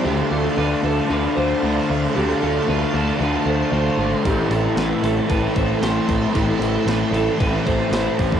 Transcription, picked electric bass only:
X:1
M:4/4
L:1/8
Q:1/4=114
K:Ddor
V:1 name="Picked electric bass" clef=bass
D,, D,, D,, D,, D,, D,, D,, D,, | D,, D,, D,, D,, D,, D,, D,, _A,,, | A,,, A,,, A,,, A,,, A,,, A,,, A,,, A,,, | A,,, A,,, A,,, A,,, A,,, A,,, A,,, A,,, |]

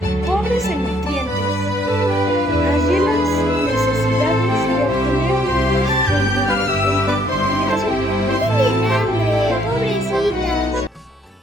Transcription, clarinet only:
X:1
M:6/8
L:1/8
Q:3/8=100
K:Dlyd
V:1 name="Clarinet"
z2 B A2 d | [K:Gmix] B2 B A G F | E2 c B2 e | c2 c A G F |
E2 G c2 a | g2 f e2 d | c2 A G2 c | A2 A G2 F |
E2 G ^D3 |]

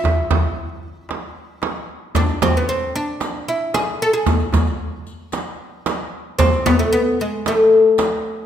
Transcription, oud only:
X:1
M:4/4
L:1/16
Q:1/4=113
K:none
V:1 name="Oud"
E12- E2 z2 | D2 C B, C2 D4 E2 ^G2 A G- | ^G12- G2 z2 | C2 B, A, B,2 ^G,2 A,8 |]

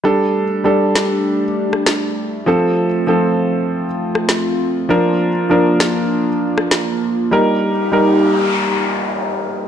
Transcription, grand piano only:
X:1
M:4/4
L:1/16
Q:"Swing 16ths" 1/4=99
K:Gm
V:1 name="Grand piano"
[G,DA]2 z2 [G,DA]4- [G,DA] z6 z | [F,CA]2 z2 [F,CA]4- [F,CA] z6 z | [F,DB]2 z2 [F,DB]4- [F,DB] z6 z | [G,EB]2 z2 [G,EB]4- [G,EB] z6 z |]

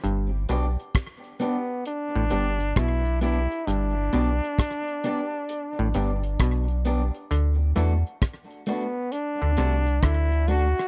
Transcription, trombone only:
X:1
M:4/4
L:1/8
Q:"Swing 16ths" 1/4=66
K:G
V:1 name="Trombone"
z3 B, D2 E E | D6- D z | z3 B, D2 E F |]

